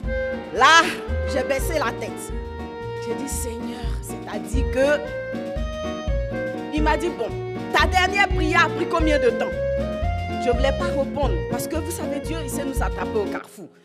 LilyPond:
<<
  \new Staff \with { instrumentName = "Clarinet" } { \time 9/8 \tempo 4. = 81 c''8 bes'8 a'8 a'8 c''4 bes'4 a'8 | bes'2.~ bes'8 r4 | bes'4 c''8 des''8 ees''4 des''8 c''16. c''32 bes'8 | a'8 bes'8 ges'8 bes'8 ges'4 ges'8 a'8 bes'8 |
c''8 c''8 des''8 ees''8 f''4 ees''8 des''8 r8 | bes'8 des''8 bes'8 des''8 bes'8 bes'8 bes'4 des''8 | }
  \new Staff \with { instrumentName = "Violin" } { \time 9/8 c''8 bes'8 a'8 a'8 c''4 bes'4 a'8 | bes'2.~ bes'8 r4 | bes'4 c''8 des''8 ees''4 des''8 c''16. c''32 bes'8 | a'8 bes'8 ges'8 bes'8 ges'4 ges'8 a'8 bes'8 |
c''8 c''8 des''8 ees''8 f''4 ees''8 des''8 r8 | bes'8 des''8 bes'8 des''8 bes'8 bes'8 bes'4 des''8 | }
  \new Staff \with { instrumentName = "Nylon-string guitar" } { \time 9/8 r8 <ges bes ees' ges'>8 r8 <ges bes ees' ges'>8 r8 <ges bes ees' ges'>8 r8 <ges bes ees' ges'>8 <ges bes ees' ges'>8 | r8 <ges bes ees' ges'>8 r8 <ges bes ees' ges'>8 r8 <ges bes ees' ges'>8 r8 <ges bes ees' ges'>8 <ges bes ees' ges'>8 | r8 <ges bes ees' ges'>8 r8 <ges bes ees' ges'>8 r8 <ges bes ees' ges'>8 r8 <ges bes ees' ges'>8 <ges bes ees' ges'>8 | r8 <ges bes ees' ges'>8 r8 <ges bes ees' ges'>8 r8 <ges bes ees' ges'>8 r8 <ges bes ees' ges'>8 <ges bes ees' ges'>8 |
r8 <f a c' f'>8 r8 <f a c' f'>8 r8 <f a c' f'>8 r8 <f a c' f'>8 <f a c' f'>8 | r8 <f bes des' f'>8 r8 <f bes des' f'>8 r8 <f bes des' f'>8 r8 <f bes des' f'>8 <f bes des' f'>8 | }
  \new Staff \with { instrumentName = "Upright bass" } { \clef bass \time 9/8 ees,4 bes,,4 ees,4 bes,,4. | ees,4 bes,,4 ees,4 bes,,4. | ees,8 r8 bes,,4 ees,4 bes,,4. | ees,8 r8 bes,,4 ees,4 bes,,4. |
f,8 r8 c,4 f,4 c,4. | bes,,8 r8 f,4 bes,,4 f,4. | }
  \new DrumStaff \with { instrumentName = "Drums" } \drummode { \time 9/8 bd8 sn16 sn16 sn8 sn8 sn16 sn16 sn8 bd8 sn16 sn16 sn16 sn16 | bd16 sn16 sn8 sn16 sn16 sn8 <bd sn>8 sn16 sn16 bd8 sn16 sn16 sn16 sn16 | bd8 sn8 sn8 sn16 sn16 <bd sn>16 sn16 sn8 bd8 sn16 sn16 sn8 | bd8 sn8 sn8 sn16 sn16 <bd sn>16 sn16 sn8 bd8 sn16 sn16 sn8 |
bd8 sn8 sn8 sn16 sn16 <bd sn>16 sn16 sn8 bd8 sn16 sn16 sn8 | bd8 sn8 sn16 sn16 sn8 <bd sn>8 sn16 sn16 bd16 sn16 sn16 sn16 sn8 | }
>>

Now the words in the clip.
Là, j'ai baissé la tête. J'ai dit, Seigneur, c'est-à-dire que... Il m'a dit, bon, ta dernière prière a pris combien de temps? Je ne voulais pas répondre parce que vous savez, Dieu, il sait nous attraper au carrefour.